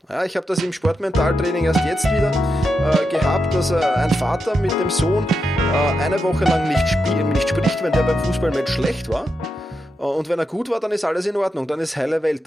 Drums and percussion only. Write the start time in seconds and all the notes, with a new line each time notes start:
0.58 snare
0.85 mid tom
1.15 kick, closed hi-hat
1.45 closed hi-hat
1.74 snare, closed hi-hat
2.04 kick, closed hi-hat
2.19 kick
2.33 closed hi-hat
2.63 kick, closed hi-hat
2.92 snare, closed hi-hat
3.22 kick, closed hi-hat
3.51 closed hi-hat
3.81 closed hi-hat
4.09 snare, closed hi-hat
4.40 closed hi-hat
4.54 kick, closed hi-hat
4.69 closed hi-hat
4.99 kick, closed hi-hat
5.29 snare, closed hi-hat
5.58 kick, open hi-hat
5.88 closed hi-hat
6.18 closed hi-hat
6.46 snare, closed hi-hat
6.64 snare
6.77 kick, closed hi-hat
6.91 kick
7.05 closed hi-hat
7.35 kick, closed hi-hat
7.64 snare, closed hi-hat
7.94 kick, closed hi-hat
8.09 closed hi-hat
8.24 closed hi-hat
8.54 closed hi-hat
8.82 snare, closed hi-hat
9.12 kick, closed hi-hat
9.26 kick, closed hi-hat
9.43 snare
10.31 snare
10.46 snare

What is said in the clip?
Ja, ich habe das im Sportmentaltraining erst jetzt wieder äh, gehabt, dass äh, ein Vater mit dem Sohn äh, eine Woche lang nicht, nicht spricht, wenn der beim Fußballmatch schlecht war. Äh, und wenn er gut war, dann ist alles in Ordnung, dann ist heile Welt,